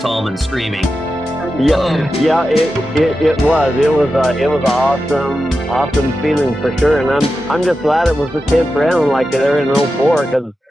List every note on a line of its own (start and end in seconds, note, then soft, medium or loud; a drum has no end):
0.00 0.80 C2 medium
0.00 0.80 C3 medium
0.00 0.81 E3 medium
0.00 0.80 G3 soft
0.00 0.81 A#3 soft
0.00 0.81 C4 medium
0.00 0.83 E4 medium
0.00 0.80 G4 medium
0.00 0.85 G4 medium
0.00 0.40 A4 medium
0.00 0.85 A#4 loud
0.41 kick medium
0.41 closed hi-hat medium
0.81 3.34 F1 medium
0.81 3.35 F2 medium
0.81 3.36 F3 medium
0.81 3.36 A3 medium
0.81 1.65 C4 medium
0.81 3.36 C4 medium
0.81 1.65 E4 medium
0.81 1.66 F4 medium
0.81 3.36 A4 medium
0.81 1.67 A4 loud
0.81 3.36 E5 medium
0.81 kick loud
0.81 closed hi-hat medium
1.26 closed hi-hat soft
1.68 kick medium
1.68 closed hi-hat medium
2.09 2.93 C4 medium
2.09 2.53 E4 medium
2.09 2.54 F4 medium
2.09 snare soft
2.14 2.55 G4 medium
2.55 2.74 E4 medium
2.55 2.74 A4 medium
2.55 snare medium
2.75 2.95 G4 soft
2.75 2.95 C5 medium
2.75 mid tom medium
2.97 3.17 A4 soft
2.97 3.17 D5 medium
2.97 floor tom medium
3.18 3.46 A4 soft
3.18 3.58 E5 medium
3.37 5.90 F1 medium
3.37 5.89 F2 soft
3.37 5.90 F2 medium
3.37 5.89 F3 soft
3.37 5.89 A3 medium
3.37 4.20 E4 medium
3.37 4.21 F4 medium
3.37 4.21 G4 medium
3.37 kick medium
3.37 crash medium
3.41 3.46 G#4 medium
3.48 4.25 A4 medium
3.81 4.25 D4 medium
3.81 closed hi-hat soft
4.23 4.56 E4 medium
4.23 closed hi-hat medium
4.61 4.67 G4 medium
4.65 5.48 E4 medium
4.65 5.47 F4 medium
4.65 5.48 F4 soft
4.65 5.49 G4 soft
4.65 snare loud
4.65 closed hi-hat medium
4.69 4.74 A#4 soft
4.75 5.53 C5 medium
5.08 closed hi-hat soft
5.51 5.91 G4 medium
5.51 kick medium
5.51 closed hi-hat medium
5.93 8.45 G1 medium
5.93 7.17 G2 soft
5.93 8.45 G2 medium
5.93 7.17 F3 soft
5.93 6.75 B3 medium
5.93 7.17 B3 medium
5.93 6.76 F4 medium
5.93 6.76 G4 medium
5.93 6.74 A4 medium
5.93 6.77 A4 medium
5.93 kick medium
5.93 closed hi-hat medium
6.37 closed hi-hat soft
6.78 kick medium
6.78 closed hi-hat medium
7.19 7.27 A#3 soft
7.19 8.03 F4 soft
7.19 7.41 G4 medium
7.19 8.04 G4 medium
7.19 snare medium
7.19 closed hi-hat medium
7.23 8.05 B3 medium
7.23 8.04 A4 medium
7.62 8.07 B4 medium
7.62 closed hi-hat medium
8.06 8.28 A4 medium
8.06 kick medium
8.06 closed hi-hat medium
8.28 8.42 G4 medium
8.42 9.29 C4 medium
8.42 8.49 E4 medium
8.47 10.33 C2 medium
8.47 10.33 C3 medium
8.47 10.33 F3 soft
8.47 10.33 A#3 medium
8.47 9.30 D4 medium
8.47 9.31 F4 medium
8.47 10.33 F4 medium
8.47 9.32 A#4 medium
8.47 kick medium
8.47 closed hi-hat medium
8.91 closed hi-hat soft
9.32 closed hi-hat medium
9.74 10.33 C4 medium
9.74 10.33 D4 medium
9.74 9.83 E4 medium
9.74 snare loud
9.74 closed hi-hat medium
9.78 10.33 A#4 medium
9.83 10.33 F4 medium
10.17 closed hi-hat medium